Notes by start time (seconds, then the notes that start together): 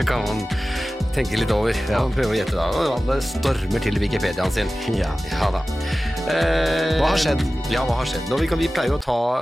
Already playing: G4 D5 F#5 A5 B5
0.01 kick, closed hi-hat, tambourine, cabasa
0.15 G1 B3 D4 G4 B4, cabasa
0.26 open hi-hat, tambourine, high conga, cabasa
0.39 closed hi-hat, tambourine, cabasa
0.51 C2 B3 D4 G4 B4, kick, snare, clap, closed hi-hat, tambourine, cabasa
0.64 tambourine, cabasa
0.76 C4 E4 G4 C5, open hi-hat, tambourine, cabasa
0.89 snare, closed hi-hat, tambourine, cabasa
1.00 C2 C4 E4 G4 B4, kick, closed hi-hat, tambourine, cabasa
1.13 tambourine, cabasa
1.25 open hi-hat, tambourine, high conga, cabasa
1.38 G1 C4 E4 G4 B4, closed hi-hat, tambourine, cabasa
1.49 E5, kick, snare, clap, closed hi-hat, tambourine, cabasa
1.63 tambourine, cabasa
1.74 C2 C4 E4 G4 B4, open hi-hat, tambourine, cabasa
1.87 closed hi-hat, tambourine, cabasa
1.98 kick, closed hi-hat, tambourine, cabasa
2.11 C2, snare, clap, cabasa
2.23 open hi-hat, tambourine, high conga, cabasa
2.36 C4 E4 G4 C5, closed hi-hat, tambourine, cabasa
2.47 C2 C4 E4 G4 C5, kick, snare, clap, closed hi-hat, tambourine, cabasa
2.61 C4 E4 G4 B4, tambourine, cabasa
2.72 C4 E4 G4 C5, open hi-hat, tambourine, cabasa
2.85 snare, closed hi-hat, tambourine, cabasa
2.97 G1 B3 D4 G4 B4 F#5, kick, closed hi-hat, tambourine, cabasa
3.10 snare, tambourine, cabasa
3.19 A5, snare, open hi-hat, tambourine, high conga, cabasa
3.34 D2 B3 D4 G4 E5, closed hi-hat, tambourine, cabasa
3.45 kick, snare, clap, closed hi-hat, tambourine, cabasa
3.60 cabasa
3.71 G1 B3 D4 G4 B4, snare, open hi-hat, tambourine, cabasa
3.84 B5, closed hi-hat, tambourine, cabasa
3.95 kick, closed hi-hat, tambourine, cabasa
4.08 G1 B3 D4 G4 B4, cabasa
4.20 open hi-hat, tambourine, high conga, cabasa
4.33 closed hi-hat, tambourine, cabasa
4.44 D1 B3 D4 G4 B4, kick, snare, clap, closed hi-hat, tambourine, cabasa
4.58 tambourine, cabasa
4.69 B3 D4 G4 D5, open hi-hat, tambourine, cabasa
4.82 snare, closed hi-hat, tambourine, cabasa
4.93 D2 C4 D4 F#4 A4, kick, closed hi-hat, tambourine, cabasa
5.04 F#5, tambourine, cabasa
5.16 A4, open hi-hat, tambourine, high conga, cabasa
5.31 A1 C4 D4 F#4 A4 E5, closed hi-hat, tambourine, cabasa
5.43 kick, snare, clap, closed hi-hat, tambourine, cabasa
5.56 cabasa
5.67 D2 C4 D4 F#4 A4, open hi-hat, tambourine, cabasa
5.80 closed hi-hat, tambourine, cabasa
5.92 kick, closed hi-hat, tambourine, cabasa
6.05 D2, snare, clap, cabasa
6.16 C4 D4 F#4 A4, open hi-hat, tambourine, high conga, cabasa
6.30 closed hi-hat, tambourine, cabasa
6.41 G1 C4 D4 F#4 A4, kick, snare, clap, closed hi-hat, tambourine, cabasa
6.55 tambourine, cabasa
6.65 B3 D4 G4 B4, open hi-hat, tambourine, cabasa
6.76 B5, snare, closed hi-hat, tambourine, cabasa
6.90 G1 B3 D4 G4 B4 D5, kick, closed hi-hat, tambourine, cabasa
6.94 A5
7.04 snare, tambourine, cabasa
7.14 snare, open hi-hat, tambourine, high conga, cabasa
7.28 D2 B3 D4 G4 E5, closed hi-hat, tambourine, cabasa
7.39 kick, snare, clap, closed hi-hat, tambourine, cabasa
7.53 cabasa
7.64 G1 B3 D4 G4 B4, snare, open hi-hat, tambourine, cabasa
7.77 snare, closed hi-hat, tambourine, cabasa
7.88 kick, snare, closed hi-hat, tambourine, cabasa
8.02 G1 B3 D4 G4 B4, snare, tambourine, cabasa
8.13 open hi-hat, tambourine, high conga, cabasa
8.26 closed hi-hat, tambourine, cabasa
8.38 C2 B3 D4 G4 B4, kick, snare, clap, closed hi-hat, tambourine, cabasa
8.51 tambourine, cabasa
8.62 C4 E4 G4 C5, open hi-hat, tambourine, cabasa
8.76 closed hi-hat, tambourine, cabasa
8.87 C2 C4 E4 G4 B4, kick, closed hi-hat, tambourine, cabasa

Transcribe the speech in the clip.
Det kan man tenke litt over. Ja. Man prøver å gjette da. Alle stormer til Wikipediaen sin. Ja. Ja da. Eh, Hva har skjedd? Ja, hva har skjedd? Nå, vi, kan, vi pleier å ta